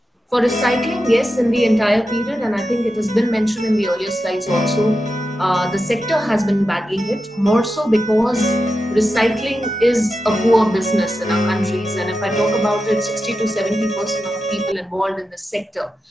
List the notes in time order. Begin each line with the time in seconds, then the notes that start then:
0.46 E2 G#3 B3
0.52 E4 E5
0.61 F#5
0.68 E5
1.05 D#5
1.56 C#5
2.07 B4
2.58 C#5
3.08 B4
3.58 A4
3.83 B4
4.07 C#5
4.47 D2 G#3
4.51 B3 E4
4.55 D5
5.06 B4
5.54 C#5
6.02 B4
6.98 A4
7.46 G#4
7.94 B4
8.34 E2 G#3 B3
8.39 G#4 C#5
8.67 D#5
9.15 E5
9.38 G#5
9.63 F#5
10.11 E5
10.26 F#2 A3 D#4
10.31 F#4 D#5
10.84 C#5
11.08 B4
11.24 G#2 G#3 D#4
11.31 F#4 C5
11.85 C#5
12.12 D#5
12.29 C#3 G#3 C#4
12.35 E4 C#5
12.46 D#5
12.53 C#5
12.62 D#5
12.71 C#5
12.79 D#5
12.88 C#5
12.97 D#5
13.06 C#5
13.14 D#5
13.22 C#5
13.31 D#5
13.39 C#5
13.47 D#5
13.56 C#5
13.64 D#5
13.72 C#5
13.81 D#5
13.90 C#5
13.98 D#5
14.07 C#5
14.15 D#5
14.24 C#5
14.31 D#5
14.41 C#5
14.49 D#5
14.58 C#5